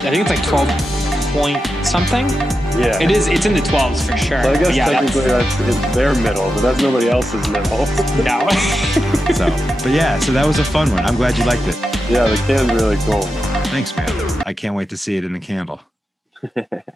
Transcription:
0.00 14.43 G3 medium
0.00 14.43 D4 medium
0.00 0.78 A4 loud
0.00 14.43 G5 medium
0.15 closed hi-hat medium
0.26 0.37 G3 medium
0.26 0.37 D4 medium
0.26 0.37 G4 loud
0.26 kick loud
0.26 low woodblock medium
0.36 0.77 D2 loud
0.36 snare medium
0.36 closed hi-hat medium
0.48 closed hi-hat soft
0.48 high tom medium
0.57 open hi-hat loud
0.69 snare medium
0.69 low woodblock medium
0.79 1.42 G1 loud
0.79 4.21 G4 loud
0.79 kick loud
0.79 closed hi-hat medium
0.79 crash medium
1.00 closed hi-hat medium
1.12 closed hi-hat soft
1.12 low woodblock medium
1.22 closed hi-hat medium
1.43 closed hi-hat medium
1.55 low woodblock medium
1.65 1.96 G1 loud
1.65 snare loud
1.65 closed hi-hat medium
1.86 closed hi-hat medium
1.86 low woodblock medium
1.97 2.27 G2 loud
1.97 2.09 G3 medium
1.97 2.09 D4 medium
1.97 2.09 G4 loud
1.97 kick loud
2.07 closed hi-hat medium
2.29 3.13 G1 medium
2.29 open hi-hat medium
2.40 low woodblock medium
2.50 kick loud
2.50 closed hi-hat medium
2.72 closed hi-hat medium
2.83 kick medium
2.83 closed hi-hat soft
2.83 low woodblock medium
2.93 closed hi-hat medium
3.15 3.46 G1 loud
3.15 closed hi-hat medium
3.36 snare loud
3.36 closed hi-hat medium
3.48 3.67 F1 medium
3.57 closed hi-hat medium
3.69 3.77 A#1 loud
3.69 3.80 G3 medium
3.69 3.80 D4 medium
3.69 3.80 G4 loud
3.69 kick loud
3.79 4.20 D2 medium
3.79 closed hi-hat medium
4.00 kick medium
4.00 open hi-hat loud
4.12 low woodblock medium
4.22 4.85 G1 loud
4.22 7.63 C5 medium
4.22 kick loud
4.22 closed hi-hat medium
4.43 closed hi-hat medium
4.55 closed hi-hat soft
4.55 low woodblock medium
4.65 closed hi-hat medium
4.86 closed hi-hat medium
4.98 low woodblock medium
5.07 5.39 G1 loud
5.07 snare loud
5.07 closed hi-hat medium
5.29 closed hi-hat medium
5.29 low woodblock medium
5.40 5.70 G2 medium
5.40 5.51 G3 medium
5.40 5.51 D4 medium
5.40 5.51 G4 loud
5.40 kick loud
5.50 closed hi-hat medium
5.72 6.56 G1 medium
5.72 open hi-hat medium
5.83 low woodblock medium
5.93 kick loud
5.93 closed hi-hat medium
6.15 closed hi-hat medium
6.26 kick medium
6.26 closed hi-hat soft
6.26 low woodblock medium
6.36 closed hi-hat medium
6.57 6.77 G1 loud
6.57 closed hi-hat medium
6.79 snare loud
6.79 closed hi-hat medium
7.00 closed hi-hat medium
7.12 kick loud
7.22 7.63 G1 medium
7.22 closed hi-hat medium
7.43 kick medium
7.43 open hi-hat medium
7.55 low woodblock medium
7.65 8.27 G1 loud
7.65 11.06 G4 loud
7.65 kick loud
7.65 closed hi-hat medium
7.65 ride medium
7.86 closed hi-hat soft
7.98 closed hi-hat soft
7.98 low woodblock medium
8.08 closed hi-hat medium
8.08 ride soft
8.29 closed hi-hat medium
8.40 low woodblock medium
8.50 8.81 G1 loud
8.50 snare loud
8.50 closed hi-hat medium
8.50 ride medium
8.72 closed hi-hat medium
8.72 low woodblock medium
8.83 9.13 G2 medium
8.83 8.94 G3 medium
8.83 8.94 D4 medium
8.83 8.94 G4 loud
8.83 kick loud
8.93 closed hi-hat medium
8.93 ride soft
9.15 9.99 G1 loud
9.15 open hi-hat medium
9.26 low woodblock medium
9.36 kick loud
9.36 closed hi-hat medium
9.36 ride medium
9.58 closed hi-hat soft
9.69 kick medium
9.69 closed hi-hat soft
9.69 low woodblock medium
9.79 closed hi-hat medium
9.79 ride soft
10.00 10.31 G1 loud
10.00 closed hi-hat medium
10.22 snare loud
10.22 closed hi-hat medium
10.22 ride medium
10.33 10.53 F1 loud
10.43 closed hi-hat medium
10.55 10.63 A#1 loud
10.55 10.66 G3 loud
10.55 10.66 D4 medium
10.55 10.66 G4 loud
10.55 kick loud
10.65 11.06 D2 loud
10.65 closed hi-hat medium
10.65 ride soft
10.86 kick medium
10.86 open hi-hat loud
10.98 low woodblock medium
11.07 11.70 G1 loud
11.07 14.43 C5 loud
11.07 kick loud
11.07 closed hi-hat medium
11.07 ride medium
11.29 closed hi-hat medium
11.41 closed hi-hat soft
11.41 low woodblock medium
11.51 closed hi-hat medium
11.51 ride medium
11.72 closed hi-hat medium
11.83 low woodblock medium
11.93 12.24 G1 loud
11.93 snare loud
11.93 closed hi-hat medium
11.93 ride medium
12.15 closed hi-hat medium
12.15 low woodblock medium
12.26 12.56 G2 loud
12.26 12.37 G3 medium
12.26 12.37 D4 medium
12.26 12.37 G4 loud
12.26 kick loud
12.36 closed hi-hat medium
12.36 ride soft
12.57 13.42 G1 medium
12.57 open hi-hat loud
12.69 low woodblock medium
12.79 kick loud
12.79 closed hi-hat medium
12.79 ride medium
13.00 closed hi-hat medium
13.12 kick medium
13.12 closed hi-hat soft
13.12 low woodblock medium
13.22 closed hi-hat medium
13.22 ride soft
13.43 13.63 G1 loud
13.43 closed hi-hat medium
13.55 low woodblock medium
13.65 snare loud
13.65 closed hi-hat medium
13.65 ride medium
13.86 closed hi-hat medium
13.98 kick loud
13.98 low woodblock medium
14.07 14.43 D2 medium
14.07 snare medium
14.07 closed hi-hat medium
14.07 high tom medium
14.07 ride soft
14.19 closed hi-hat soft
14.19 high tom medium
14.29 kick medium
14.29 open hi-hat loud

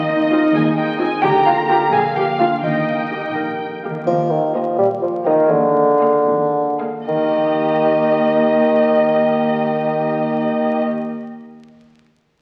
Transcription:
0.00 0.40 D#2 medium
0.00 1.24 D#3 medium
0.00 0.98 D#4 medium
0.00 0.98 D#4 soft
0.00 0.50 D#5 medium
0.00 0.95 D#5 medium
0.00 0.98 D#5 medium
0.08 0.76 C4 soft
0.30 0.48 C4 medium
0.30 0.48 F4 medium
0.30 1.68 F4 soft
0.54 1.08 D#2 medium
0.54 1.25 G#4 medium
0.54 0.62 G#5 medium
0.77 1.25 C4 medium
0.77 1.00 G5 medium
0.98 1.16 C4 medium
0.98 1.24 D#4 medium
0.98 1.16 F4 medium
0.98 1.22 G#5 medium
1.22 1.78 D2 medium
1.22 1.94 D3 medium
1.22 1.31 G4 medium
1.22 1.44 G5 medium
1.22 1.91 A#5 medium
1.46 2.15 A#3 medium
1.46 1.54 F4 medium
1.46 1.54 F5 medium
1.46 1.68 F5 soft
1.69 1.86 A#3 medium
1.69 1.86 F4 medium
1.69 2.39 F4 soft
1.69 1.92 G4 medium
1.69 1.91 G5 medium
1.69 1.77 G5 medium
1.92 2.48 A#1 medium
1.92 2.65 A#2 medium
1.92 2.00 G#4 medium
1.92 2.63 F5 medium
1.92 2.00 G#5 medium
1.92 2.15 G#5 medium
2.15 3.82 A#3 soft
2.15 2.24 G4 medium
2.15 2.23 G5 medium
2.15 2.38 G5 medium
2.39 2.57 A#3 soft
2.39 2.65 D4 soft
2.39 2.57 F4 medium
2.39 2.47 F4 medium
2.39 2.65 F4 soft
2.39 2.47 F5 medium
2.39 2.62 F5 soft
2.63 3.20 D#2 soft
2.63 3.88 D#3 soft
2.63 3.33 D#4 soft
2.63 3.33 D#5 soft
2.63 3.31 D#5 soft
2.63 3.69 G5 soft
2.88 3.58 D#4 soft
3.11 3.29 A#3 soft
3.11 4.01 G4 soft
3.11 3.29 G4 soft
3.34 3.92 A#1 soft
3.34 7.25 A#4 soft
3.59 3.97 D#4 soft
3.83 4.00 A#3 soft
3.83 3.92 A#3 soft
3.83 4.00 G4 soft
3.89 5.31 D#3 soft
3.93 5.36 A#3 soft
3.98 5.48 D#4 soft
4.02 5.50 G4 soft
4.07 4.63 D#2 medium
4.07 4.64 D#2 medium
4.07 4.32 F3 medium
4.07 triangle soft
4.30 4.55 D#3 medium
4.54 4.78 F3 medium
4.54 4.72 A#3 soft
4.54 4.72 G4 soft
4.54 4.72 D#5 soft
4.78 5.35 A#1 medium
4.78 5.35 A#2 soft
4.78 4.89 G3 medium
5.02 5.25 F3 medium
5.26 5.52 D#3 medium
5.26 5.44 A#3 soft
5.26 5.44 G4 soft
5.26 5.45 D#5 soft
5.33 7.01 D#3 soft
5.37 7.14 A#3 soft
5.41 7.06 F4 soft
5.46 7.08 G#4 soft
5.50 6.10 D#2 medium
5.50 6.11 D#2 medium
5.50 6.80 D3 medium
6.00 6.19 A#3 medium
6.00 6.20 G#4 soft
6.00 6.20 F5 soft
6.26 6.92 D#2 medium
6.81 7.02 A#3 soft
6.81 7.01 G#4 soft
6.81 7.01 F5 soft
7.08 10.83 D#2 soft
7.08 10.84 D#2 soft
7.08 10.83 D#3 soft
7.08 10.98 D#3 soft
7.08 10.83 A#3 soft
7.08 10.83 G4 soft
7.08 10.83 D#5 soft
7.16 10.91 A#3 soft
7.23 10.98 D#4 soft
7.29 11.04 G4 soft
7.36 11.11 D#5 soft

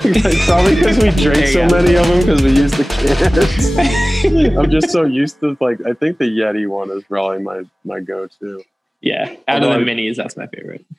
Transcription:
0.00 0.70 F#3 medium
0.00 0.72 B3 medium
0.00 0.73 E4 medium
0.00 0.74 G#4 medium
0.06 ride soft
0.14 0.50 F#1 medium
0.14 closed hi-hat medium
0.14 ride medium
0.31 closed hi-hat medium
0.31 ride medium
0.40 snare soft
0.49 0.65 B1 loud
0.49 kick loud
0.49 closed hi-hat medium
0.49 ride medium
0.57 snare medium
0.66 0.76 B1 medium
0.66 snare loud
0.66 closed hi-hat medium
0.66 ride medium
0.71 0.99 E1 medium
0.71 1.13 F#3 medium
0.71 1.15 D4 medium
0.71 ride soft
0.76 1.16 E4 medium
0.76 1.17 A4 medium
0.83 closed hi-hat medium
0.83 ride medium
0.92 snare soft
1.00 1.51 E1 loud
1.00 kick loud
1.00 closed hi-hat medium
1.00 ride medium
1.09 snare soft
1.14 1.66 F#3 medium
1.14 1.67 D4 medium
1.14 snare soft
1.14 closed hi-hat medium
1.14 ride medium
1.19 1.68 E4 medium
1.19 1.69 A4 loud
1.26 ride soft
1.35 snare loud
1.35 closed hi-hat medium
1.35 ride medium
1.44 ride soft
1.52 2.71 E1 medium
1.52 closed hi-hat medium
1.52 ride medium
1.68 1.74 F#3 medium
1.68 1.75 D4 medium
1.68 1.75 E4 medium
1.68 1.76 A4 medium
1.68 closed hi-hat medium
1.68 ride medium
1.78 snare soft
1.85 2.18 F#3 medium
1.85 2.19 D4 medium
1.85 2.19 E4 medium
1.85 2.20 C#5 loud
1.85 kick loud
1.85 snare loud
1.85 closed hi-hat medium
1.85 ride medium
1.95 snare medium
1.95 ride medium
2.04 snare loud
2.04 closed hi-hat medium
2.04 ride medium
2.13 snare soft
2.20 2.26 F#3 medium
2.20 2.26 D4 medium
2.20 2.27 E4 medium
2.20 2.27 A4 loud
2.20 closed hi-hat medium
2.20 ride medium
2.38 kick loud
2.38 closed hi-hat medium
2.38 ride medium
2.47 snare soft
2.52 3.29 F#3 medium
2.52 3.31 D4 medium
2.52 snare medium
2.52 closed hi-hat medium
2.52 ride medium
2.57 3.32 E4 medium
2.57 3.33 A4 medium
2.73 snare loud
2.73 closed hi-hat medium
2.73 ride medium
2.82 snare medium
2.90 3.07 E1 medium
2.90 snare loud
2.90 closed hi-hat medium
2.90 ride medium
2.98 snare loud
2.98 ride medium
3.07 3.58 E1 medium
3.07 snare medium
3.07 closed hi-hat medium
3.07 ride medium
3.11 snare medium
3.11 ride medium
3.16 snare medium
3.16 ride medium
3.20 snare medium
3.20 ride medium
3.24 kick loud
3.24 closed hi-hat medium
3.24 ride medium
3.30 3.53 F#3 medium
3.30 3.58 D4 medium
3.30 snare medium
3.34 3.60 E4 medium
3.34 3.61 B4 medium
3.41 snare loud
3.41 closed hi-hat loud
3.41 ride medium
3.50 7.78 F#3 medium
3.50 kick medium
3.50 ride soft
3.57 4.76 F#1 medium
3.57 7.82 A3 medium
3.57 7.85 C#4 medium
3.57 kick loud
3.57 crash medium
3.64 7.88 A4 medium

